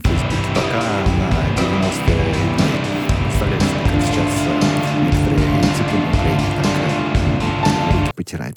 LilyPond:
<<
  \new Staff \with { instrumentName = "Upright piano" } { \time 4/4 \key c \major \tempo 4 = 118 r1 | r1 | r1 | r2. a''4 | }
  \new Staff \with { instrumentName = "Overdriven electric guitar" } { \time 4/4 \key c \major <c e g c' e'>8 <g c' e'>8 <c e g c' e'>4. <g c' e'>8 <e g c' e'>8 <g c' e'>8 | <c e g c' e'>8 <g c' e'>8 <c e g c' e'>4. <g c' e'>8 <e g c' e'>8 <d a d' f'>8 | <d a d' f'>8 <a d' f'>8 <d a d' f'>4. <a d' f'>8 <d a d' f'>8 <a d' f'>8 | <d a d' f'>8 <a d' f'>8 <d a d' f'>4. <a d' f'>8 <d a d' f'>8 <a d' f'>8 | }
  \new DrumStaff \with { instrumentName = "Drums" } \drummode { \time 4/4 <hh bd>8 hh8 <hh ss>8 hh8 <hh bd>8 <hh bd>8 <hh ss>8 hh8 | <hh bd>8 hh8 <hh sn tamb>8 hh8 <hh bd>8 <hh bd>8 <hh sn tamb>8 <hh bd>8 | hh8 hh8 <hh sn tamb>8 hh8 <hh bd>8 <hh bd>8 <hh sn tamb>8 hh8 | <hh bd>8 hh8 <hh sn tamb>8 hh8 <hh bd>8 hh8 <hh sn tamb>8 <hh bd>8 | }
>>